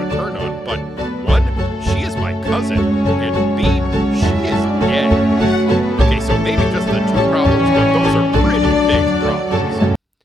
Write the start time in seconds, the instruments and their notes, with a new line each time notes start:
Already playing: trombone section F#3 D4, cello section F#3, french horn section D4, violin section D5
0.10 double bass section D2, viola section F#4 A4, violin section D5 A5
0.39 double bass section D2, viola section F#4 A4, violin section D5 A5
0.69 double bass section D2, viola section F#4 A4, violin section D5 A5
0.98 double bass section D2, french horn section B3, viola section F#4 A4, violin section B4 D5 A5
1.27 double bass section F#1, trombone section F#3 C#4, french horn section A3, viola section F#4 A4, violin section A4 C#5 A5, taiko
1.57 double bass section F#1, viola section F#4 A4, violin section C#5 A5
1.86 double bass section F#1, viola section F#4 A4, violin section C#5 A5, taiko low
2.16 double bass section F#1, viola section F#4 A4, violin section C#5 A5
2.45 double bass section F#1, cello section A3, french horn section C#4, viola section F#4 A4, violin section C#5 A5
2.75 double bass section F#1, cello section G#3, viola section F#4 A4, violin section C#5 A5, taiko low
3.04 double bass section F#1, cello section F#3, viola section F#4 A4, violin section C#5 A5
3.34 double bass section F#1, cello section G#3, viola section F#4 A4, violin section C#5 A5
3.63 double bass section F#1, cello section F#3, french horn section C#4, viola section F#4 A4, violin section C#5 A5, taiko
3.92 double bass section F#1, cello section G#3, viola section F#4 A4, violin section C#5 A5
4.22 double bass section F#1, french horn section E4, viola section F#4 A4, violin section C#5 E5 A5, taiko low
4.51 double bass section F#1, viola section F#4 A4, violin section C#5 A5
4.65 french horn section D4, violin section D5
4.80 double bass section F#1, cello section A3, french horn section C#4, viola section F#4 A4, violin section C#5 A5
5.10 double bass section F#1, viola section F#4 A4, violin section C#5 A5, taiko low
5.39 double bass section F#1, french horn section F#4, viola section F#4 A4, violin section C#5 F#5 A5
5.68 double bass section F#1, french horn section B3, viola section F#4 A4, violin section B4 C#5 A5
5.97 double bass section A1, cello section C#3, trombone section G3 C#4, french horn section A3, viola section G4 A4, violin section A4 C#5 A5, taiko
6.28 double bass section A1, cello section E3, viola section G4 A4, violin section C#5 A5
6.58 double bass section A1, cello section F#3, viola section G4 A4, violin section C#5 A5, taiko low
6.87 double bass section A1, cello section G3, viola section G4 A4, violin section C#5 A5
7.16 double bass section A1, cello section E3, french horn section C#4, viola section G4 A4, violin section C#5 A5
7.44 double bass section A1, viola section G4 A4, violin section C#5 A5, taiko low
7.74 double bass section A1, viola section G4 A4, violin section C#5 A5
8.04 double bass section A1, viola section G4 A4, violin section C#5 A5
8.33 double bass section D2, cello section F#3, trombone section F#3 D4, french horn section D4, viola section F#4 A4, violin section D5 A5, taiko
8.62 double bass section D2, viola section F#4 A4, violin section D5 A5
8.92 double bass section D2, viola section F#4 A4, violin section D5 A5, taiko low
9.22 double bass section D2, viola section F#4 A4, violin section D5 A5
9.51 double bass section F#2, timpani F#2, cello section C#3, french horn section A3, trombone section C#4, viola section F#4 A4, violin section A4 C#5 A5
9.60 timpani F#2
9.67 timpani F#2
9.75 timpani F#2
9.80 double bass section F#2, timpani F#2, viola section F#4 A4, violin section C#5 A5, taiko high
9.91 timpani F#2